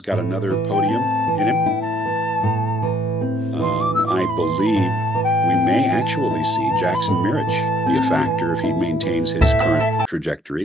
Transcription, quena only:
0.72 G5
0.88 A5
1.38 G5
1.82 A5
3.62 C6
3.81 D6
3.95 E6
4.06 D6
4.18 C6
4.30 B5
4.43 C6
4.59 B5
4.67 A5
5.24 G5
6.01 A5
6.95 B5
7.35 A5
9.42 E5
9.92 A5
10.01 G5

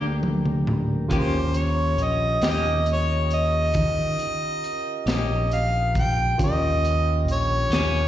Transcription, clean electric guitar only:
1.10 D#3 A#3 C#4 G4
2.43 D#3 A#3 C#4 G4
5.07 D#3 A#3 C#4 G4
7.71 D#3 A#3 C#4 G4

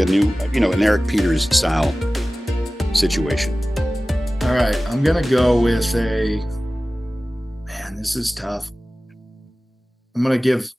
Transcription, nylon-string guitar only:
Already playing: D3 A3 D4 F4
0.54 A#3 C4 F4
1.51 A#3
2.80 G3
3.12 A3 D4 G4
4.09 A3
5.36 A2 E3 A3 C4
5.41 E4 A4

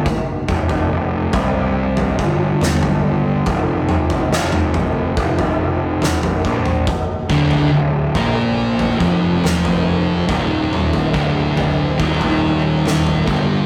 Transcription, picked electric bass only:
0.49 F1
0.91 F1
1.33 C2
2.19 G1
3.47 F1
4.31 F1
5.17 F1
6.45 A#1
7.30 D1
7.73 D1
8.16 A#1
9.00 F1
10.29 D#1
11.14 D1
12.00 D#1
13.28 G1

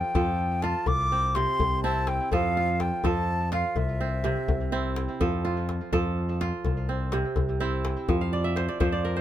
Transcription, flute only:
Already playing: G5
0.62 A5
0.87 D6
1.35 C6
1.83 A5
2.08 G5
2.33 F5
2.81 G5
3.06 A5
3.53 F5
3.77 E5

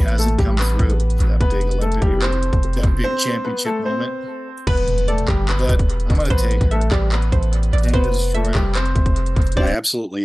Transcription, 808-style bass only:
Already playing: A1
0.39 A1
0.79 A1
1.20 A1
1.41 F1
2.02 F1
2.53 F1
2.83 F1
4.67 E1
5.28 G1
5.69 E1
6.10 E1
6.30 A1
6.61 A1
6.92 A1
7.32 A1
7.73 A1
7.94 F1
8.55 F1
8.96 F1
9.36 F1
9.57 D1

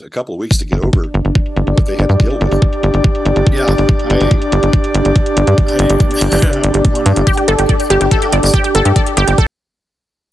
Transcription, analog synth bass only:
0.72 G1
0.82 G1
1.14 G1
1.25 G1
1.56 G1
1.67 G1
1.99 G1
2.09 G2
2.41 G1
2.52 G1
2.83 G1
2.94 G1
3.25 G1
3.36 G1
3.68 G1
3.78 G1
4.10 G1
4.21 G1
4.52 G1
4.63 G1
4.94 G1
5.05 G1
5.37 G1
5.47 G2
5.79 G1
5.89 G1
6.21 G1
6.32 G1
6.63 G1
6.74 G1
7.06 G2
7.16 G1
7.48 G1
7.59 G1
7.90 G1
8.01 G1
8.33 G1
8.43 G1
8.75 G1
8.85 G2
9.17 G1
9.28 G1

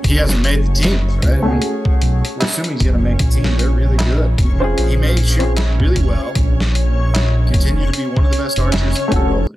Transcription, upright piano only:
1.42 A3 C#4
1.48 F#4 G#4
4.60 C#4 F4 G#4 C5
5.39 C4 C#4 F4 G#4
9.08 A3 C#4
9.13 F#4 A4

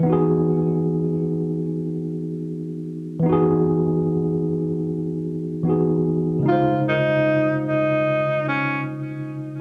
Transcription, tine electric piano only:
0.00 E3 B3
0.06 D#4 F#4
0.13 G#4
3.20 E3 B3
3.26 D#4 F#4
3.32 G#4
5.63 E3 B3 D#4
5.68 F#4 G#4
6.39 C#3 G#3
6.46 D#4 F4
6.52 C5

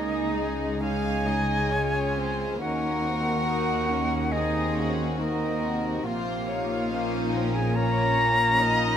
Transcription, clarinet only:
Already playing: D#4
0.84 G#4
2.61 F#4
4.32 D#4
5.18 D#4
6.05 F4
7.55 G#4
7.76 A#4

